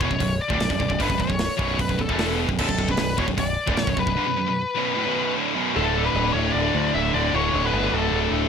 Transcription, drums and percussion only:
0.01 kick loud
0.11 kick medium
0.20 kick medium
0.20 open hi-hat medium
0.50 kick loud
0.60 snare loud
0.60 open hi-hat medium
0.70 kick medium
0.80 kick medium
0.90 kick medium
1.00 kick medium
1.00 open hi-hat medium
1.10 kick loud
1.20 kick medium
1.30 kick medium
1.39 snare loud
1.39 open hi-hat medium
1.59 kick loud
1.79 kick loud
1.79 open hi-hat medium
1.89 kick medium
1.99 kick medium
2.09 kick medium
2.19 snare loud
2.19 open hi-hat medium
2.49 kick medium
2.59 kick loud
2.59 crash loud
2.69 kick medium
2.79 kick medium
2.89 kick medium
2.97 snare loud
2.97 open hi-hat medium
3.18 kick loud
3.28 kick medium
3.38 kick loud
3.38 open hi-hat medium
3.68 kick loud
3.77 snare loud
3.77 open hi-hat medium
3.87 kick medium
3.97 kick medium
4.07 kick medium

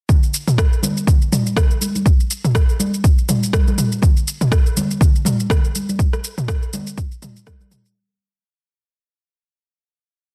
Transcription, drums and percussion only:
0.09 kick loud
0.09 low conga medium
0.09 shaker soft
0.23 shaker soft
0.34 shaker medium
0.48 mid tom medium
0.48 shaker soft
0.58 kick loud
0.58 cross-stick loud
0.58 shaker soft
0.73 shaker soft
0.83 high conga medium
0.83 low conga medium
0.83 shaker medium
0.97 shaker soft
1.07 kick loud
1.07 low conga medium
1.07 shaker soft
1.22 shaker soft
1.32 mid tom medium
1.32 high conga medium
1.32 shaker medium
1.46 shaker soft
1.57 kick loud
1.57 cross-stick loud
1.57 low conga medium
1.57 shaker soft
1.71 shaker soft
1.81 high conga medium
1.81 shaker medium
1.95 high conga medium
1.95 shaker soft
2.06 kick loud
2.06 shaker soft
2.20 shaker soft
2.31 shaker medium
2.45 mid tom medium
2.45 shaker soft
2.55 kick loud
2.55 cross-stick loud
2.55 shaker medium
2.69 shaker soft
2.80 high conga medium
2.80 shaker medium
2.94 shaker soft
3.04 kick loud
3.04 shaker medium
3.18 shaker soft
3.29 mid tom medium
3.29 high conga medium
3.29 shaker medium
3.43 shaker soft
3.53 kick loud
3.53 cross-stick loud
3.53 high conga medium
3.53 shaker medium
3.67 high conga medium
3.67 shaker soft
3.78 mid tom medium
3.78 high conga medium
3.78 shaker medium
3.92 shaker soft
4.02 kick loud
4.02 low conga medium
4.02 shaker medium
4.17 shaker soft
4.28 shaker medium
4.41 mid tom medium
4.41 shaker soft
4.52 kick loud
4.52 cross-stick loud
4.52 shaker medium
4.66 shaker soft
4.77 high conga medium
4.77 low conga medium
4.77 shaker medium
4.91 shaker soft
5.01 kick loud
5.01 low conga loud
5.01 shaker medium
5.16 shaker soft
5.25 mid tom medium
5.25 high conga loud
5.25 shaker medium
5.40 shaker soft
5.50 kick loud
5.50 cross-stick loud
5.50 low conga medium
5.50 shaker medium
5.64 shaker soft
5.75 high conga medium
5.75 shaker medium
5.89 high conga medium
5.89 shaker soft
5.99 kick loud
5.99 shaker medium
6.13 cross-stick medium
6.13 shaker soft
6.24 shaker medium
6.38 mid tom medium
6.38 shaker soft
6.48 kick loud
6.48 cross-stick loud
6.48 shaker medium
6.63 shaker soft
6.73 high conga medium
6.73 low conga medium
6.73 shaker medium
6.87 shaker soft
6.98 kick loud
6.98 shaker medium
7.12 shaker soft
7.22 mid tom medium
7.22 high conga medium
7.22 shaker medium
7.36 shaker soft
7.46 kick loud
7.46 cross-stick loud
7.46 high conga loud
7.46 shaker medium
7.61 high conga medium
7.61 shaker soft
7.71 mid tom medium
7.71 high conga medium
7.71 shaker medium
7.86 shaker soft

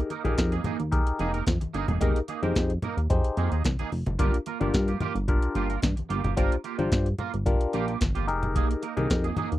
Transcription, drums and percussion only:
0.10 closed hi-hat medium
0.10 muted conga soft
0.25 closed hi-hat medium
0.25 high conga medium
0.38 kick loud
0.38 snare loud
0.38 closed hi-hat medium
0.38 muted conga soft
0.52 closed hi-hat medium
0.64 closed hi-hat medium
0.64 high conga medium
0.64 low conga medium
0.80 closed hi-hat medium
0.92 kick loud
0.92 closed hi-hat medium
1.07 closed hi-hat medium
1.19 closed hi-hat medium
1.19 muted conga soft
1.34 closed hi-hat medium
1.47 kick loud
1.47 snare loud
1.47 closed hi-hat medium
1.47 muted conga soft
1.47 high conga medium
1.61 closed hi-hat medium
1.61 high conga medium
1.74 closed hi-hat medium
1.74 muted conga soft
1.88 closed hi-hat medium
1.88 low conga medium
2.01 kick loud
2.01 closed hi-hat loud
2.01 muted conga soft
2.01 low conga medium
2.16 closed hi-hat medium
2.28 closed hi-hat medium
2.28 muted conga soft
2.43 closed hi-hat medium
2.43 high conga medium
2.56 kick loud
2.56 snare loud
2.56 closed hi-hat medium
2.56 muted conga soft
2.70 closed hi-hat medium
2.82 closed hi-hat medium
2.82 muted conga soft
2.82 low conga medium
2.98 closed hi-hat medium
3.10 kick loud
3.10 closed hi-hat medium
3.24 closed hi-hat medium
3.37 closed hi-hat medium
3.52 closed hi-hat medium
3.64 kick loud
3.64 snare loud
3.64 closed hi-hat medium
3.64 high conga medium
3.79 closed hi-hat medium
3.79 high conga soft
3.92 open hi-hat medium
3.92 muted conga soft
4.06 closed hi-hat medium
4.06 low conga medium
4.19 kick loud
4.19 closed hi-hat loud
4.19 muted conga soft
4.34 closed hi-hat medium
4.46 closed hi-hat medium
4.46 muted conga soft
4.61 closed hi-hat medium
4.61 high conga medium
4.74 kick loud
4.74 snare loud
4.74 closed hi-hat medium
4.74 muted conga soft
4.88 closed hi-hat medium
5.00 closed hi-hat medium
5.00 muted conga soft
5.00 high conga medium
5.00 low conga medium
5.16 closed hi-hat medium
5.28 kick loud
5.28 closed hi-hat medium
5.28 muted conga soft
5.42 closed hi-hat medium
5.55 closed hi-hat medium
5.55 muted conga soft
5.70 closed hi-hat medium
5.82 kick loud
5.82 snare loud
5.82 closed hi-hat loud
5.82 muted conga soft
5.82 high conga medium
5.97 closed hi-hat medium
5.97 high conga soft
6.10 closed hi-hat medium
6.10 muted conga soft
6.24 closed hi-hat medium
6.24 low conga medium
6.37 kick loud
6.37 closed hi-hat loud
6.52 closed hi-hat medium
6.64 closed hi-hat medium
6.79 closed hi-hat medium
6.79 high conga medium
6.92 kick loud
6.92 snare loud
6.92 closed hi-hat medium
7.06 closed hi-hat medium
7.18 closed hi-hat medium
7.18 muted conga soft
7.18 low conga medium
7.34 closed hi-hat medium
7.46 kick loud
7.46 closed hi-hat medium
7.46 muted conga soft
7.61 closed hi-hat medium
7.73 closed hi-hat medium
7.73 muted conga soft
7.88 closed hi-hat medium
8.01 kick loud
8.01 snare loud
8.01 closed hi-hat loud
8.01 muted conga soft
8.01 high conga medium
8.15 closed hi-hat medium
8.15 high conga medium
8.28 closed hi-hat medium
8.28 muted conga soft
8.43 closed hi-hat medium
8.43 low conga medium
8.56 kick loud
8.56 closed hi-hat loud
8.56 muted conga soft
8.71 closed hi-hat medium
8.83 closed hi-hat medium
8.97 closed hi-hat medium
8.97 high conga medium
9.10 kick loud
9.10 snare loud
9.10 closed hi-hat medium
9.10 muted conga soft
9.24 closed hi-hat medium
9.37 closed hi-hat medium
9.37 muted conga soft
9.37 high conga medium
9.37 low conga medium
9.52 closed hi-hat medium

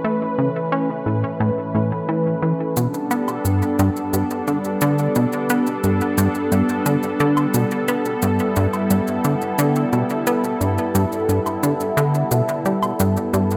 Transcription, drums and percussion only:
2.77 cabasa medium
2.94 cabasa soft
3.11 cabasa medium
3.28 cabasa soft
3.28 low woodblock soft
3.45 cabasa medium
3.62 cabasa soft
3.79 cabasa medium
3.96 cabasa soft
4.13 cabasa medium
4.30 cabasa soft
4.47 cabasa soft
4.64 cabasa soft
4.81 cabasa medium
4.98 cabasa soft
5.15 cabasa medium
5.32 cabasa soft
5.50 cabasa medium
5.67 cabasa soft
5.84 cabasa medium
6.01 cabasa soft
6.18 cabasa medium
6.35 cabasa soft
6.52 cabasa medium
6.69 cabasa soft
6.86 cabasa medium
7.03 cabasa soft
7.20 cabasa soft
7.37 cabasa soft
7.37 low woodblock medium
7.54 cabasa medium
7.71 cabasa soft
7.88 cabasa medium
8.05 cabasa soft
8.22 cabasa medium
8.39 cabasa soft
8.56 cabasa medium
8.73 cabasa soft
8.73 low woodblock soft
8.90 cabasa medium
9.07 cabasa soft
9.24 cabasa medium
9.41 cabasa soft
9.58 cabasa medium
9.76 cabasa soft
9.93 cabasa soft
10.10 cabasa soft
10.27 cabasa medium
10.44 cabasa soft
10.61 cabasa medium
10.78 cabasa soft
10.95 cabasa medium
11.12 cabasa soft
11.29 cabasa medium
11.46 cabasa soft
11.46 low woodblock soft
11.63 cabasa medium
11.80 cabasa soft
11.97 cabasa medium
12.14 cabasa soft
12.31 cabasa medium
12.49 cabasa soft
12.65 cabasa soft
12.83 cabasa soft
12.83 low woodblock medium
13.00 cabasa medium
13.17 cabasa soft
13.34 cabasa medium
13.51 cabasa soft

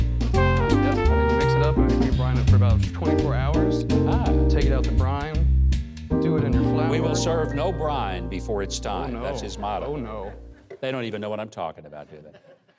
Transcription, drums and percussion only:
0.21 snare soft
0.21 ride soft
0.34 hi-hat pedal medium
0.34 ride medium
0.57 ride soft
0.69 hi-hat pedal medium
0.69 ride medium
0.81 snare soft
0.92 snare soft
0.92 ride soft
1.05 ride medium
1.28 snare soft
1.40 hi-hat pedal medium
1.40 ride medium
1.63 ride soft
1.88 snare soft
2.00 snare medium
2.12 kick medium
2.12 crash medium
2.34 snare soft
2.47 snare soft
2.47 hi-hat pedal soft
2.47 ride medium
2.70 kick medium
2.70 ride soft
2.83 hi-hat pedal soft
2.83 ride medium
3.05 snare soft
3.05 ride soft
3.18 snare soft
3.18 ride medium
3.41 kick soft
3.54 ride medium
3.90 snare soft
3.90 hi-hat pedal soft
3.90 ride medium
4.12 kick soft
4.12 ride soft
4.26 ride medium
4.61 hi-hat pedal soft
4.61 ride medium
4.84 ride medium
4.97 hi-hat pedal medium
5.20 ride soft
5.34 ride soft
5.72 hi-hat pedal soft
5.72 ride medium
5.97 ride soft
6.11 mid tom soft
6.25 mid tom soft
6.38 floor tom medium
6.52 kick soft
6.52 crash soft
6.78 cymbal swell soft

